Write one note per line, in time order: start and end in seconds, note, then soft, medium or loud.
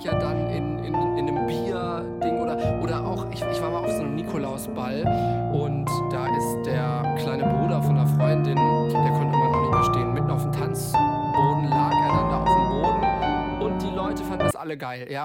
0.00 0.13 A#3 soft
0.00 0.13 D4 soft
0.00 0.13 F4 soft
0.08 2.61 A#1 soft
0.08 0.96 D5 medium
0.54 1.23 F3 soft
0.94 1.66 F4 soft
0.94 1.38 A5 medium
1.36 2.08 A#3 soft
1.36 2.23 G5 medium
1.82 2.49 F3 soft
2.21 2.65 A#3 soft
2.21 2.63 F5 medium
2.61 5.02 A#1 soft
2.61 3.43 D#5 medium
3.04 3.70 G3 soft
3.42 4.11 F4 soft
3.42 3.85 D5 medium
3.84 4.52 A3 soft
3.84 5.08 D#5 medium
4.27 4.93 G3 soft
4.68 5.09 A3 soft
5.04 7.40 A#1 soft
5.04 5.89 F5 medium
5.50 6.14 D3 soft
5.87 6.54 F4 soft
5.87 6.28 C6 medium
6.26 6.93 A#3 soft
6.26 7.07 A#5 medium
6.69 7.31 D3 soft
7.04 7.46 A#3 soft
7.04 7.45 G5 medium
7.42 9.72 D2 soft
7.42 8.21 F5 medium
7.84 8.45 D3 soft
8.20 8.84 F4 soft
8.20 8.59 D#5 medium
8.57 9.22 A#3 soft
8.57 8.97 A#5 medium
8.95 9.61 D3 soft
8.95 9.36 A5 medium
9.33 9.76 A#3 soft
9.33 9.55 A#5 medium
9.54 9.75 C6 medium
9.71 12.07 A#1 medium
9.71 10.97 D6 medium
10.17 10.83 D3 soft
10.57 11.22 G4 soft
10.94 11.61 D4 soft
10.94 11.36 A5 loud
11.34 11.99 D3 soft
11.34 11.75 A#5 medium
11.72 12.13 D4 soft
11.72 11.93 A5 medium
11.91 12.12 A#5 medium
12.09 14.38 A1 medium
12.09 12.49 C6 medium
12.46 13.09 F#3 soft
12.46 12.86 A#5 medium
12.84 13.47 A4 soft
12.84 13.04 A5 medium
13.03 13.23 G5 medium
13.22 13.87 D4 soft
13.22 13.62 F#5 medium
13.63 14.27 F#3 soft
14.03 14.43 D4 soft
14.40 14.51 G1 medium
14.40 14.51 D5 medium